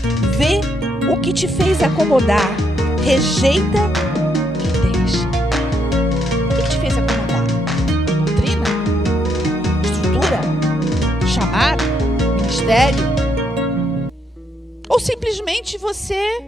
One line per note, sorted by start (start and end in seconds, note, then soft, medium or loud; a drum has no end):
0.00 0.15 A#1 loud
0.00 1.02 A#2 loud
0.00 0.20 A#4 medium
0.00 closed hi-hat medium
0.04 0.21 A#3 medium
0.10 0.23 A#2 loud
0.10 closed hi-hat medium
0.17 closed hi-hat medium
0.23 0.42 A#1 loud
0.23 1.21 C#3 medium
0.23 0.40 C#4 medium
0.23 0.40 C#5 medium
0.23 closed hi-hat medium
0.33 closed hi-hat medium
0.43 0.64 C#2 loud
0.43 0.60 D#4 medium
0.43 0.59 D#5 medium
0.43 closed hi-hat medium
0.62 0.81 G#1 loud
0.62 0.80 C#4 medium
0.62 0.79 C#5 medium
0.62 closed hi-hat medium
0.82 0.99 A#3 medium
0.82 1.60 C#4 loud
0.82 0.99 A#4 medium
1.01 1.60 A#3 medium
1.01 1.57 C#4 medium
1.01 1.57 C#5 medium
1.21 1.61 F3 medium
1.41 1.60 C#3 medium
1.60 1.79 D#2 loud
1.60 2.58 D#3 loud
1.60 1.78 D#4 medium
1.60 10.98 A#4 medium
1.60 4.71 D#5 medium
1.60 1.77 D#5 loud
1.60 4.71 D#6 medium
1.60 closed hi-hat medium
1.60 crash loud
1.80 2.18 D#3 loud
1.80 2.78 F#3 medium
1.80 1.97 A#3 medium
1.80 1.97 A#4 medium
1.80 closed hi-hat medium
2.00 2.17 G#3 medium
2.00 2.16 G#4 medium
2.00 closed hi-hat medium
2.19 2.38 D#2 loud
2.19 2.37 A#3 medium
2.19 2.56 A#4 medium
2.19 2.36 A#4 medium
2.19 closed hi-hat medium
2.39 2.76 G#3 medium
2.39 2.76 G#4 medium
2.39 3.37 D#5 loud
2.39 clap loud
2.39 closed hi-hat medium
2.58 2.77 D#2 loud
2.58 3.56 D#4 medium
2.58 2.77 G#4 medium
2.58 closed hi-hat medium
2.78 3.19 D#2 loud
2.78 3.15 F#3 medium
2.78 3.76 A#3 medium
2.78 3.15 F#4 medium
2.78 2.97 A#4 medium
2.78 closed hi-hat medium
2.98 3.96 F#3 medium
2.98 3.16 B4 medium
2.98 closed hi-hat soft
3.03 closed hi-hat medium
3.08 closed hi-hat medium
3.12 closed hi-hat medium
3.17 4.15 D#3 loud
3.17 3.36 D#3 loud
3.17 3.35 D#3 medium
3.17 3.34 D#4 medium
3.17 closed hi-hat medium
3.37 3.75 D#2 loud
3.37 3.54 F#3 medium
3.37 3.54 F#4 medium
3.37 closed hi-hat medium
3.56 3.74 G#3 medium
3.56 3.73 G#4 medium
3.56 closed hi-hat medium
3.76 4.07 D#2 loud
3.76 3.94 F#3 medium
3.76 3.93 F#4 medium
3.76 4.13 C#5 medium
3.76 closed hi-hat medium
3.96 4.33 F3 medium
3.96 4.33 F4 medium
3.96 4.74 D#5 loud
3.96 clap loud
3.96 closed hi-hat medium
4.06 4.15 D#3 loud
4.15 4.62 D#3 loud
4.15 4.74 D#4 medium
4.15 4.34 D#5 medium
4.15 closed hi-hat medium
4.35 4.72 D#3 medium
4.35 4.74 A#3 medium
4.35 4.72 D#4 medium
4.35 4.54 C#5 medium
4.35 closed hi-hat medium
4.55 4.74 F#3 medium
4.55 4.73 B4 medium
4.55 closed hi-hat soft
4.60 closed hi-hat medium
4.64 4.74 D#2 loud
4.64 closed hi-hat medium
4.69 closed hi-hat medium
4.74 4.93 A#1 loud
4.74 5.72 A#2 loud
4.74 4.91 A#3 medium
4.74 4.91 A#4 loud
4.74 7.85 F5 medium
4.74 7.85 C#6 loud
4.74 closed hi-hat medium
4.94 5.31 A#1 loud
4.94 5.92 C#3 medium
4.94 5.11 F#3 medium
4.94 5.11 F#4 medium
4.94 closed hi-hat medium
5.13 5.31 F3 medium
5.13 5.30 F4 medium
5.13 closed hi-hat medium
5.33 5.71 A#1 loud
5.33 5.50 F4 medium
5.33 5.70 A#4 medium
5.33 5.50 F5 medium
5.33 closed hi-hat medium
5.53 6.51 C#4 loud
5.53 5.90 D#4 medium
5.53 5.89 D#5 medium
5.53 clap loud
5.53 closed hi-hat medium
5.72 5.91 A#1 loud
5.72 6.71 A#3 medium
5.72 5.91 G#4 medium
5.72 closed hi-hat medium
5.92 6.48 A#1 loud
5.92 6.90 F3 medium
5.92 6.29 C#4 medium
5.92 6.11 A#4 medium
5.92 6.29 C#5 medium
5.92 closed hi-hat medium
6.11 6.50 C#3 medium
6.11 6.30 B4 loud
6.11 closed hi-hat soft
6.16 closed hi-hat medium
6.21 closed hi-hat medium
6.26 closed hi-hat medium
6.31 7.29 A#2 loud
6.31 6.48 A#3 medium
6.31 6.48 A#4 medium
6.31 closed hi-hat medium
6.50 6.88 A#1 loud
6.50 7.49 C#3 medium
6.50 6.68 C#4 medium
6.50 6.67 C#5 medium
6.50 closed hi-hat medium
6.56 closed hi-hat medium
6.60 closed hi-hat medium
6.65 closed hi-hat medium
6.70 6.87 D#4 medium
6.70 6.87 D#5 medium
6.70 closed hi-hat medium
6.90 7.28 A#1 loud
6.90 7.07 C#4 medium
6.90 7.27 C#5 loud
6.90 7.07 C#5 medium
6.90 closed hi-hat medium
7.09 7.27 A#3 medium
7.09 7.88 C#4 loud
7.09 7.26 A#4 medium
7.09 clap loud
7.09 closed hi-hat medium
7.29 7.57 A#2 loud
7.29 7.88 A#3 medium
7.29 7.85 C#4 medium
7.29 7.84 C#5 medium
7.29 7.48 F5 medium
7.29 closed hi-hat medium
7.49 7.88 F3 medium
7.49 closed hi-hat medium
7.68 7.88 C#3 medium
7.68 clap medium
7.68 closed hi-hat soft
7.68 open hi-hat medium
7.78 7.87 A#1 loud
7.78 closed hi-hat medium
7.88 8.07 D#2 loud
7.88 8.86 D#3 loud
7.88 8.05 D#4 medium
7.88 10.98 D#5 medium
7.88 8.05 D#5 loud
7.88 10.98 D#6 loud
7.88 closed hi-hat medium
8.07 8.45 D#3 loud
8.07 9.06 F#3 medium
8.07 8.25 A#3 medium
8.07 8.24 A#4 medium
8.07 closed hi-hat medium
8.27 8.44 G#3 medium
8.27 8.44 G#4 medium
8.27 closed hi-hat medium
8.47 8.66 D#2 loud
8.47 8.64 A#3 medium
8.47 8.84 A#4 medium
8.47 8.64 A#4 medium
8.47 closed hi-hat medium
8.66 9.04 G#3 medium
8.66 9.03 G#4 medium
8.66 9.64 D#5 loud
8.66 clap loud
8.66 closed hi-hat medium
8.86 9.05 D#2 loud
8.86 9.84 D#4 medium
8.86 9.05 G#4 medium
8.86 closed hi-hat medium
9.05 9.46 D#2 loud
9.05 9.43 F#3 medium
9.05 10.04 A#3 medium
9.05 9.42 F#4 medium
9.05 9.24 A#4 medium
9.05 closed hi-hat medium
9.25 10.23 F#3 medium
9.25 9.44 B4 medium
9.25 closed hi-hat soft
9.30 closed hi-hat medium
9.35 closed hi-hat medium
9.40 closed hi-hat medium
9.45 10.43 D#3 medium
9.45 9.63 D#3 loud
9.45 9.62 D#3 medium
9.45 9.62 D#4 medium
9.45 closed hi-hat medium
9.64 10.02 D#2 loud
9.64 9.82 F#3 medium
9.64 9.81 F#4 medium
9.64 closed hi-hat medium
9.84 10.01 G#3 medium
9.84 10.01 G#4 medium
9.84 closed hi-hat medium
10.03 10.35 D#2 loud
10.03 10.21 F#3 medium
10.03 10.21 F#4 medium
10.03 10.40 C#5 medium
10.03 closed hi-hat medium
10.23 10.61 F3 medium
10.23 10.60 F4 medium
10.23 11.02 D#5 loud
10.23 clap loud
10.23 closed hi-hat medium
10.33 10.42 D#3 loud
10.43 10.90 D#3 loud
10.43 11.02 D#4 medium
10.43 10.61 D#5 medium
10.43 closed hi-hat medium
10.62 11.00 D#3 medium
10.62 11.02 A#3 medium
10.62 10.99 D#4 medium
10.62 10.81 C#5 medium
10.62 closed hi-hat medium
10.82 11.02 F#3 medium
10.82 11.01 B4 medium
10.82 closed hi-hat soft
10.87 closed hi-hat medium
10.92 11.01 D#2 loud
10.92 closed hi-hat medium
10.97 closed hi-hat medium
11.02 11.21 A#1 loud
11.02 12.00 A#2 loud
11.02 11.19 A#3 medium
11.02 14.10 A#4 medium
11.02 11.19 A#4 medium
11.02 14.10 F5 medium
11.02 14.10 C#6 loud
11.02 closed hi-hat medium
11.21 11.59 A#1 loud
11.21 12.19 C#3 medium
11.21 11.39 F#3 medium
11.21 11.38 F#4 medium
11.21 closed hi-hat medium
11.41 11.58 F3 medium
11.41 11.58 F4 medium
11.41 closed hi-hat medium
11.60 11.98 A#1 loud
11.60 11.78 F4 medium
11.60 11.97 A#4 medium
11.60 11.77 F5 medium
11.60 closed hi-hat medium
11.80 12.78 C#4 loud
11.80 12.17 D#4 medium
11.80 12.17 D#5 medium
11.80 clap loud
11.80 closed hi-hat medium
12.00 12.18 A#1 loud
12.00 12.98 A#3 medium
12.00 12.18 G#4 medium
12.00 closed hi-hat medium
12.19 12.76 A#1 loud
12.19 13.17 F3 medium
12.19 12.57 C#4 medium
12.19 12.38 A#4 medium
12.19 12.56 C#5 medium
12.19 closed hi-hat medium
12.39 12.77 C#3 medium
12.39 12.58 B4 loud
12.39 closed hi-hat soft
12.44 closed hi-hat medium
12.49 closed hi-hat medium
12.54 closed hi-hat medium
12.58 13.57 A#2 loud
12.58 12.76 A#3 medium
12.58 12.75 A#4 loud
12.58 closed hi-hat medium
12.78 13.16 A#1 loud
12.78 13.76 C#3 medium
12.78 12.95 C#4 medium
12.78 12.95 C#5 medium
12.78 closed hi-hat medium
12.83 closed hi-hat medium
12.88 closed hi-hat medium
12.93 closed hi-hat medium
12.98 13.15 D#4 medium
12.98 13.15 D#5 medium
12.98 closed hi-hat medium
13.17 13.36 A#1 loud
13.17 13.35 C#4 medium
13.17 13.34 C#5 medium
13.17 13.54 C#5 medium
13.17 closed hi-hat medium
13.37 13.54 A#3 medium
13.37 14.10 C#4 loud
13.37 13.54 A#4 medium
13.56 14.10 A#3 medium
13.56 14.10 C#4 medium
13.56 14.10 C#5 medium
13.56 13.75 F5 medium
13.76 14.10 F3 medium
13.96 14.10 C#3 medium